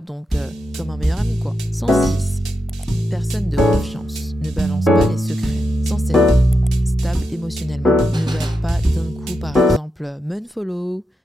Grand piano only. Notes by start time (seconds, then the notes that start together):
1.88 G#3 C#4 F#4 B4 E5
3.57 E3 A3 D4 G#4 C#5
4.86 E3 A3 D4 G#4 C#5
6.14 F#3 B3 E4 A4 D5
7.85 F#3 B3 E4 A4 D5
9.55 F#3 B3 E4 A4 D5